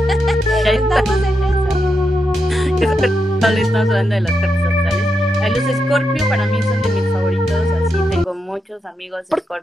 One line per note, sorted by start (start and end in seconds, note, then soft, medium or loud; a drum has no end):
0.00 0.40 D2 medium
0.00 0.41 A#4 loud
0.20 ride soft
0.41 1.04 A1 medium
0.41 kick soft
0.41 ride medium
0.46 1.04 A4 medium
1.05 1.68 C2 medium
1.05 1.51 G4 medium
1.05 kick soft
1.05 snare soft
1.05 hi-hat pedal medium
1.05 ride medium
1.49 1.73 G4 medium
1.49 kick medium
1.70 2.33 D2 medium
1.70 kick soft
1.70 ride medium
1.75 2.83 F#4 medium
2.34 2.97 D#2 medium
2.34 kick soft
2.34 hi-hat pedal medium
2.34 ride medium
2.77 2.99 A4 medium
2.77 ride soft
2.98 3.61 G2 medium
2.98 3.40 G4 medium
2.98 kick soft
2.98 ride medium
3.41 4.03 A#4 medium
3.41 snare medium
3.41 ride medium
3.63 4.25 A2 medium
3.63 hi-hat pedal medium
4.27 4.89 F2 medium
4.27 4.69 D5 medium
4.27 kick soft
4.27 ride medium
4.70 5.58 D5 loud
4.91 5.54 G2 medium
4.91 kick soft
4.91 hi-hat pedal soft
4.91 ride medium
5.34 ride soft
5.55 6.18 C3 medium
5.55 6.17 C#5 loud
5.55 kick soft
5.55 ride medium
6.19 6.82 G#2 medium
6.19 6.87 C5 medium
6.19 kick soft
6.19 hi-hat pedal medium
6.19 ride medium
6.62 ride soft
6.83 7.46 G2 medium
6.83 7.88 A#4 medium
6.83 kick soft
6.83 ride medium
7.47 8.10 E2 medium
7.47 kick soft
7.47 hi-hat pedal medium
7.47 ride medium
7.90 8.14 G4 medium
7.90 ride soft
8.12 8.24 F2 medium
8.12 8.24 F4 medium
8.12 kick soft
8.12 ride medium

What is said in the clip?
estamos en eso. le estamos hablando de las cartas astrales. Los escorpio para mí son de mis favoritos, así tengo muchos amigos escorpio.